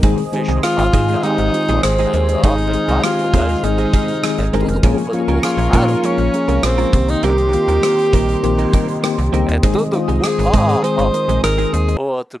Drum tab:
HH |xxxxxxxxxxxxxxxx|xxxxxxxxxxxxxxxx|xxxxxxxxxxxxxxxx|xxxxxxxxxxxxxxxx|
SD |----r-------r---|----r-------r---|----r-------r---|----r-------r---|
BD |o-----o---------|o-----o---o-----|o-----o-------o-|------o---o-----|

HH |xxxxxxxxxxxxxxxx|
SD |----r-------r---|
BD |o-----o---------|